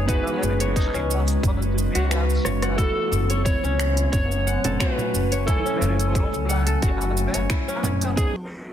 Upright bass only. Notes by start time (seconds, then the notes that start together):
Already playing: F#1
0.42 F#1
0.94 C#2
1.43 F#1
1.95 C#2
2.45 F#1
3.12 F#1
3.63 C#2
4.13 F#1
4.64 F#1
5.14 F#1
5.81 F#1
6.33 C#2
6.82 F#1
7.34 F#1
7.84 F#1